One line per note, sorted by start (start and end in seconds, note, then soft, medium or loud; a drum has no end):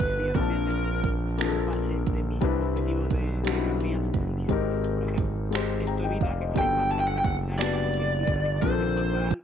0.00 0.32 G1 medium
0.00 0.36 G3 medium
0.00 0.36 B3 medium
0.00 0.36 D4 medium
0.00 0.36 F#4 medium
0.00 0.36 A4 medium
0.00 0.35 B4 medium
0.00 kick medium
0.00 closed hi-hat soft
0.35 2.04 A#1 medium
0.35 1.27 A#3 medium
0.35 1.27 C4 medium
0.35 1.28 D4 medium
0.35 1.28 F4 medium
0.35 1.09 A#4 medium
0.35 kick medium
0.35 closed hi-hat medium
0.39 1.29 A5 medium
0.70 closed hi-hat soft
1.04 kick medium
1.04 closed hi-hat soft
1.38 2.30 A#3 medium
1.38 2.30 C4 medium
1.38 2.31 D4 medium
1.38 2.31 F4 medium
1.38 1.46 G#4 medium
1.38 finger snap medium
1.38 closed hi-hat medium
1.48 2.35 A4 medium
1.73 closed hi-hat soft
2.07 2.39 A#1 medium
2.07 kick medium
2.07 closed hi-hat soft
2.41 3.07 C2 medium
2.41 3.33 G3 medium
2.41 3.34 C4 medium
2.41 3.34 D4 medium
2.41 3.34 E4 medium
2.41 3.35 B4 medium
2.41 kick medium
2.41 closed hi-hat medium
2.77 closed hi-hat soft
3.10 4.11 B1 medium
3.10 kick medium
3.10 closed hi-hat soft
3.43 4.36 G3 medium
3.43 4.37 C4 medium
3.43 4.37 D4 medium
3.43 3.52 D#4 soft
3.43 finger snap medium
3.43 closed hi-hat medium
3.48 4.38 F#4 medium
3.54 4.41 E4 medium
3.81 closed hi-hat soft
4.14 4.46 F#1 medium
4.14 kick medium
4.14 closed hi-hat soft
4.48 6.17 G#1 medium
4.48 5.40 G#3 medium
4.48 5.41 C4 medium
4.48 5.41 D#4 medium
4.48 5.41 G4 medium
4.48 kick medium
4.48 closed hi-hat medium
4.52 5.42 A#4 medium
4.84 closed hi-hat soft
5.18 kick medium
5.18 closed hi-hat soft
5.51 6.43 G#3 medium
5.51 6.44 C4 medium
5.51 6.44 D#4 medium
5.51 6.45 G4 medium
5.51 closed hi-hat medium
5.55 5.88 C5 medium
5.55 finger snap medium
5.87 6.03 G5 soft
5.87 6.03 A#5 medium
5.87 closed hi-hat soft
6.04 6.21 D#5 soft
6.04 6.20 G5 medium
6.21 6.52 F1 medium
6.21 6.38 D5 soft
6.21 6.38 F5 medium
6.21 kick medium
6.21 closed hi-hat soft
6.39 6.72 C5 soft
6.39 6.71 D#5 medium
6.54 7.21 G1 medium
6.54 7.48 F#3 medium
6.54 7.47 G3 medium
6.54 6.62 A#3 soft
6.54 7.48 D4 medium
6.54 kick medium
6.54 closed hi-hat medium
6.58 7.51 B3 medium
6.58 7.49 A4 medium
6.58 6.90 G5 medium
6.91 6.98 A5 medium
6.91 closed hi-hat soft
6.99 7.07 G5 medium
7.07 7.16 F#5 medium
7.18 7.25 G5 medium
7.24 8.24 F#1 medium
7.24 7.34 F#5 medium
7.24 kick medium
7.24 closed hi-hat soft
7.58 8.50 G3 medium
7.58 8.51 B3 medium
7.58 8.51 D4 medium
7.58 8.52 F#4 medium
7.58 8.52 B4 medium
7.58 8.62 D5 medium
7.58 finger snap medium
7.58 closed hi-hat medium
7.94 closed hi-hat soft
8.27 8.59 G1 medium
8.27 kick medium
8.27 closed hi-hat soft
8.62 9.34 A#1 medium
8.62 9.34 A#3 medium
8.62 9.34 C4 medium
8.62 9.34 D4 medium
8.62 9.34 F4 medium
8.62 8.70 G#4 medium
8.62 9.34 C5 medium
8.62 kick medium
8.62 closed hi-hat medium
8.72 9.34 A4 medium
8.98 closed hi-hat soft
9.31 closed hi-hat soft